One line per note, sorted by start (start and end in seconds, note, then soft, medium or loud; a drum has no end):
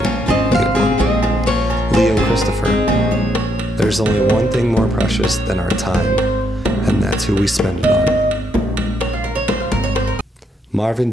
0.00 0.22 A#1 medium
0.00 0.27 F3 medium
0.00 0.27 A#4 medium
0.00 0.31 C#5 loud
0.05 0.28 A#3 medium
0.05 0.26 C#4 medium
0.05 0.25 F4 medium
0.05 cowbell medium
0.05 high conga loud
0.05 low timbale medium
0.05 low agogo medium
0.26 0.95 G#1 loud
0.26 0.51 A#3 medium
0.26 0.74 C4 medium
0.26 0.51 C#4 medium
0.26 0.50 F4 medium
0.26 cowbell medium
0.26 high conga soft
0.26 low conga medium
0.26 low agogo loud
0.30 0.51 D#5 loud
0.51 1.00 F5 loud
0.51 muted steel-string acoustic guitar stroke medium
0.51 cowbell loud
0.51 high conga soft
0.51 low conga medium
0.75 0.97 G#3 medium
0.75 0.98 C4 medium
0.75 0.98 G#4 medium
0.75 0.99 G#4 medium
0.75 high conga soft
0.75 low agogo medium
0.98 2.11 A#1 loud
0.98 1.45 D#3 medium
0.98 1.45 G#3 medium
0.98 1.46 C4 medium
0.98 1.45 C4 medium
0.98 1.46 G#4 medium
0.98 1.44 D#5 medium
0.98 cowbell medium
0.98 high conga medium
0.98 low timbale medium
0.98 low agogo medium
1.23 cowbell medium
1.23 high conga medium
1.23 low agogo loud
1.46 1.92 F3 medium
1.46 1.92 A#3 medium
1.46 1.70 C#4 medium
1.46 1.93 C#4 medium
1.46 1.94 F4 medium
1.46 1.91 C#5 medium
1.46 cowbell loud
1.46 high conga soft
1.70 2.16 A#4 medium
1.70 high conga soft
1.70 low agogo medium
1.93 2.16 F3 medium
1.93 2.16 A#3 medium
1.93 2.17 C#4 medium
1.93 2.16 F4 medium
1.93 2.02 C5 medium
1.93 cowbell medium
1.93 high conga loud
1.93 low timbale medium
1.93 low agogo loud
2.17 2.84 G#1 medium
2.17 2.41 A#3 medium
2.17 2.40 C4 medium
2.17 2.40 C#4 medium
2.17 2.40 F4 medium
2.17 3.09 A#4 medium
2.17 cowbell medium
2.17 high conga medium
2.41 2.64 G#4 medium
2.41 muted steel-string acoustic guitar stroke medium
2.41 cowbell loud
2.41 high conga soft
2.41 low agogo medium
2.64 2.87 G#3 medium
2.64 2.88 C4 medium
2.64 3.10 D#4 medium
2.64 2.87 G#4 medium
2.64 high conga soft
2.88 4.00 A#1 medium
2.88 3.34 D#3 medium
2.88 3.35 G#3 medium
2.88 3.35 C4 medium
2.88 3.35 G#4 medium
2.88 cowbell medium
2.88 high conga medium
2.88 low timbale medium
2.88 low agogo loud
3.11 3.34 C#5 medium
3.11 high conga medium
3.35 4.02 C#5 medium
3.35 high bongo medium
3.35 high conga soft
3.35 high timbale medium
3.59 high bongo soft
3.59 high conga soft
3.59 high timbale medium
3.82 high bongo medium
3.82 high conga loud
3.82 low timbale medium
4.05 4.73 G#1 medium
4.05 4.50 C5 medium
4.05 high bongo soft
4.05 high conga soft
4.05 low conga medium
4.05 high timbale medium
4.30 high bongo medium
4.30 high conga soft
4.30 low conga medium
4.30 high timbale medium
4.53 high conga soft
4.53 high timbale medium
4.76 5.88 A#1 medium
4.76 high bongo soft
4.76 low bongo medium
4.76 high conga medium
4.76 low timbale medium
5.01 high bongo soft
5.01 high conga medium
5.01 high timbale medium
5.23 5.91 C#5 medium
5.23 high bongo medium
5.23 high conga soft
5.23 high timbale medium
5.47 high bongo soft
5.47 high conga soft
5.70 high bongo medium
5.70 high conga loud
5.70 high timbale loud
5.70 low timbale medium
5.94 6.61 G#1 medium
5.94 6.38 C5 medium
5.94 high bongo soft
5.94 high conga medium
6.18 high bongo medium
6.18 high conga soft
6.18 high timbale medium
6.41 high conga soft
6.65 7.77 A#1 loud
6.65 high bongo soft
6.65 low bongo medium
6.65 high conga medium
6.65 high timbale medium
6.65 low timbale medium
6.88 high bongo soft
6.88 high conga medium
6.88 high timbale medium
7.11 7.79 C#5 medium
7.11 high bongo medium
7.11 high conga soft
7.11 high timbale medium
7.35 high bongo soft
7.35 high conga soft
7.35 high timbale medium
7.59 high bongo medium
7.59 high conga loud
7.59 low timbale medium
7.83 8.50 G#1 medium
7.83 8.27 D#5 medium
7.83 high bongo soft
7.83 high conga soft
7.83 low conga medium
7.83 high timbale loud
8.06 high bongo medium
8.06 high conga soft
8.06 low conga medium
8.06 high timbale medium
8.31 high conga soft
8.31 high timbale medium
8.54 9.66 A#1 medium
8.54 high bongo soft
8.54 low bongo medium
8.54 high conga medium
8.54 low timbale medium
8.77 high bongo soft
8.77 high conga medium
8.77 high timbale medium
9.00 9.12 C#5 medium
9.00 high bongo medium
9.00 high conga soft
9.00 high timbale medium
9.13 9.25 F4 medium
9.24 9.36 A#4 medium
9.24 high bongo soft
9.24 high conga soft
9.35 9.48 C#5 loud
9.48 9.60 C5 medium
9.48 high bongo medium
9.48 high conga medium
9.48 high timbale medium
9.48 low timbale medium
9.60 9.72 F4 medium
9.72 10.16 G#1 medium
9.72 9.83 A#4 medium
9.72 high bongo soft
9.72 high conga medium
9.84 9.95 C#5 loud
9.95 10.07 C5 medium
9.95 high bongo medium
9.95 high conga soft
9.95 high timbale medium
10.07 10.18 A#4 medium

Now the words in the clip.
it. Good one. Leo Christopher. There's only one thing more precious than our time, and that's who we spend it on. Marvin